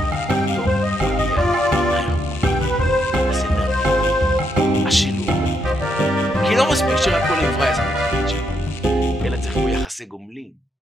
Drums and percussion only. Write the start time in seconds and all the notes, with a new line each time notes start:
0.12 bombo rim, high conga
0.30 bombo rim, high conga, short guiro
0.47 short guiro
0.65 bombo low, high conga, long guiro
1.00 bombo rim, high conga, short guiro
1.19 high conga, short guiro
1.36 bombo low, high conga, long guiro
1.54 bombo rim
1.72 bombo rim, high conga, short guiro
1.90 short guiro
2.08 bombo low, high conga, long guiro
2.43 bombo low, bombo rim, high conga, low conga, short guiro
2.61 high conga, short guiro
2.79 bombo low, high conga, long guiro
3.14 bombo rim, high conga, short guiro
3.32 short guiro
3.50 bombo low, high conga, long guiro
3.85 bombo rim, high conga, short guiro
4.03 short guiro
4.21 bombo low, high conga, long guiro
4.39 bombo rim, high conga
4.56 bombo rim, high conga, short guiro
4.74 low conga, short guiro
4.92 bombo low, high conga, long guiro
5.28 bombo low, bombo rim, high conga, low conga, short guiro
5.46 high conga, short guiro
5.64 long guiro
5.82 high conga
5.99 high conga, short guiro
6.17 short guiro
6.35 low conga, long guiro
6.71 high conga, short guiro
6.88 short guiro
7.06 low conga, long guiro
7.24 high conga
7.42 high conga, short guiro
7.60 short guiro
7.77 low conga, long guiro
8.13 high conga, short guiro
8.31 short guiro
8.48 long guiro
8.67 high conga
8.83 high conga, short guiro
9.02 short guiro
9.19 low conga, long guiro
9.55 high conga, short guiro
9.72 short guiro